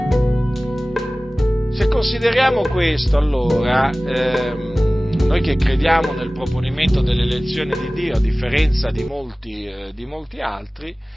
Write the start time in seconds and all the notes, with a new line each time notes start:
Already playing: E3 F#3 A3 B3 C#4 F#4
0.05 D3 F#3
0.11 B1 A3 B3 B4, kick, closed hi-hat
0.15 F#4
0.56 closed hi-hat
0.78 closed hi-hat
0.96 cross-stick, closed hi-hat
1.38 A1 A4, kick, closed hi-hat
1.80 A4, kick, closed hi-hat
2.21 closed hi-hat
2.48 B4
2.65 B1, cross-stick, closed hi-hat
3.06 G#1, kick, closed hi-hat
3.44 E3 F#3
3.49 A1 A3 C#4 B4, closed hi-hat
3.53 F#4
3.94 closed hi-hat
4.16 closed hi-hat
4.34 cross-stick, closed hi-hat
4.76 G#1 A4, kick, closed hi-hat
5.12 E3 F#3
5.17 F#1 B3 C#4 A4, kick, closed hi-hat
5.21 F#4
5.60 kick, closed hi-hat
5.86 B4
6.04 cross-stick, closed hi-hat
6.46 E1, closed hi-hat
6.82 C#3 F#3
6.86 B1 D3 A3 B3, kick, closed hi-hat
6.91 F#4
7.31 closed hi-hat
7.54 closed hi-hat
7.73 cross-stick, closed hi-hat
8.14 A1, kick, closed hi-hat
8.58 kick, closed hi-hat
8.97 F#4 A4, closed hi-hat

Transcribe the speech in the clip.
Se consideriamo questo, allora, ehm, noi che crediamo nel proponimento dell'elezione di Dio, a differenza di molti, eh, di molti altri,